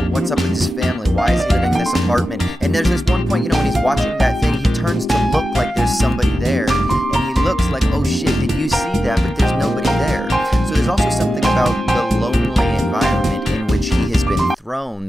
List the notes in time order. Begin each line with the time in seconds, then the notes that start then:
Already playing: F2 A#3 C4 D4 D#4 G4
0.14 F3 A#3 C4 D4 D#4 G4, closed hi-hat
0.27 low conga
0.37 F2 D#3 A#3 C4 D4 D#4 G4, snare, closed hi-hat, low conga
0.49 high conga, low conga
0.60 F2, snare, closed hi-hat, low conga
0.71 muted fretless electric bass stroke
0.82 F2 D#3 A#3 D4 G4, closed hi-hat
0.94 muted fretless electric bass stroke, low conga
1.04 F2 A#3 C4 D4 D#4 A#4, kick, closed hi-hat
1.18 F5
1.26 D#3 F3 A#3 D4 G4 D#5, kick, closed hi-hat
1.39 D5, muted fretless electric bass stroke, low conga
1.49 F2 D#3 A#3 C4 D4 D#4 G4 F5, kick, closed hi-hat, high conga
1.63 F#5
1.71 F3 A#3 C4 D4 D#4 A4 G5, closed hi-hat
1.86 C6
1.94 F2 D#3 A#3 C4 D4 D#4 G4 A#4, snare, closed hi-hat
2.06 high conga
2.17 F2, closed hi-hat, low conga
2.29 muted fretless electric bass stroke
2.40 F2 D#3 A#3 D4 G4, closed hi-hat
2.51 muted fretless electric bass stroke
2.61 F2 A#3 C4 D4 D#4 G4, closed hi-hat, high conga
2.74 high conga
2.84 D#3 F3 A#3 D4 G4, kick, snare, closed hi-hat, low conga
2.95 muted fretless electric bass stroke, low conga
3.06 A#1 D#3 G#3 C4 D#4 F4 G4, kick, closed hi-hat, high conga
3.29 A#2 G#3 C4 D#4 F4 G4, closed hi-hat
3.42 low conga
3.51 A#1 D#3 G#3 C4 D#4 F4 G4 G#4 G5, snare, closed hi-hat, low conga
3.64 high conga, low conga
3.74 A#1 F5, closed hi-hat, low conga
3.96 A#1 D#3 G#3 C4 G4 D#5, closed hi-hat
4.09 low conga
4.19 A#1 G#3 C4 D#4 F4 G4 G5, kick, closed hi-hat, high conga
4.42 A#2 D#3 G#3 C4 G4, kick, closed hi-hat
4.53 muted fretless electric bass stroke, low conga
4.63 A#1 D#3 G#3 C4 D#4 F4 G4 A#4, kick, closed hi-hat, high conga
4.86 A#2 G#3 C4 D#4 F4 G4, snare, closed hi-hat
4.99 low conga
5.09 A#1 D#3 G#3 C4 D#4 F4 G4 G#5, snare, closed hi-hat, low conga
5.22 high conga, low conga
5.32 A#1 G5, closed hi-hat, low conga
5.55 A#1 D#3 G#3 C4 G4 F5, closed hi-hat
5.67 low conga
5.77 A#1 G3 G#3 C4 D#4 F4 G4 G#5, closed hi-hat, high conga
6.00 A#2 D#3 G#3 C4 G4, kick, closed hi-hat
6.11 muted fretless electric bass stroke, low conga
6.22 F1 D#3 A#3 C4 D4 D#4 G4, kick, closed hi-hat, high conga
6.44 F2 A#3 C4 D4 D#4 G4, snare, closed hi-hat
6.57 low conga
6.67 F1 D#3 A#3 C4 D4 D#4 G4 D6, snare, closed hi-hat, low conga
6.80 high conga, low conga
6.89 F1 C6, closed hi-hat, low conga
7.02 muted fretless electric bass stroke
7.13 F1 D#3 A#3 D4 G4 A#5, closed hi-hat
7.26 low conga
7.35 F1 A#3 C4 D4 D#4 G4 A#4 C6, kick, snare, closed hi-hat, high conga
7.58 F2 D#3 A#3 D4 G4, kick, snare, closed hi-hat
7.69 muted fretless electric bass stroke, low conga
7.80 F1 D#3 A#3 C4 D4 D#4 G4 A4, kick, closed hi-hat, high conga, low conga
8.03 F2 A#3 C4 D4 D#4 G4, closed hi-hat
8.26 F1 D#3 A#3 C4 D4 D#4 F4 G4, snare, closed hi-hat, low conga
8.38 high conga, low conga
8.49 F1 A#3 D4 G4, closed hi-hat, low conga
8.61 low conga
8.71 F1 D#3 A#3 D4 G4 A#4 F5 G5 A#5, closed hi-hat
8.83 low conga
8.94 F1 A#3 C4 D4 D#4 A#4, closed hi-hat, high conga, low conga
9.06 high conga
9.16 F2 D#3 A#3 D4 G4, kick, snare, closed hi-hat, low conga
9.28 muted fretless electric bass stroke, low conga
9.39 A#1 D#3 G#3 C4 D#4 F4 G4 C5 D#5 G5, kick, closed hi-hat, high conga
9.61 A#2 G#3 C4 D#4 F4 A#4, snare, closed hi-hat
9.73 low conga
9.84 A#1 D#3 G#3 C4 D#4 F4 G4 G#4 A#4 F5 G5 A#5, snare, closed hi-hat, low conga
9.96 high conga, low conga
10.07 A#1, snare, closed hi-hat, low conga
10.18 muted fretless electric bass stroke
10.29 A#1 D#3 G#3 C4 G4 C5 G5 G#5 C6, closed hi-hat
10.41 muted fretless electric bass stroke, low conga
10.52 A#1 G3 G#3 C4 D#4 F4, kick, snare, closed hi-hat, high conga
10.75 A#2 D#3 G#3 C4 G4, kick, snare, closed hi-hat
10.86 muted fretless electric bass stroke, low conga
10.97 A#1 D#3 G#3 C4 D#4 F4 G4 G#4 D#5 F5 G#5, kick, closed hi-hat, high conga
11.19 A#2 G#3 C4 D#4 F4 G4, closed hi-hat
11.32 low conga
11.42 A#1 D#3 G3 G#3 C4 D#4 F4 G4 C5 G5 G#5 C6, snare, closed hi-hat
11.55 high conga, low conga
11.65 A#1 G#3 C4 G4, snare, closed hi-hat, low conga
11.88 A#1 D#3 G#3 C4 G4 C5 G5 G#5 C6, closed hi-hat
12.00 low conga
12.10 A#1 G#3 C4 D#4 F4 G#4, closed hi-hat, high conga
12.33 A#2 D#3 G#3 C4 G4, kick, closed hi-hat
12.45 muted fretless electric bass stroke, low conga
12.56 F1 D#3 A#3 C4 D4 D#4 G4 A#4 F5 G5 A#5, kick, closed hi-hat, high conga
12.79 F2 A#3 C4 D4 D#4 G4, closed hi-hat
13.01 F1 D#3 A#3 C4 D4 D#4 G4 C5 F5 G5 C6, snare, closed hi-hat, low conga
13.13 high conga, low conga
13.24 F1, snare, closed hi-hat, low conga
13.46 F1 D#3 A#3 D4 G4, closed hi-hat
13.58 low conga
13.68 F1 A#3 C4 D4 D#4 G4, kick, snare, closed hi-hat, high conga
13.91 F2 D#3 A#3 D4 G4, kick, snare, closed hi-hat
14.03 muted fretless electric bass stroke, low conga
14.14 F1 D#3 A#3 C4 D4 D#4 G4, kick, closed hi-hat, high conga
14.27 D6
14.36 F2 A#3 C4 D4 D#4 G4 C6, snare, closed hi-hat
14.50 G5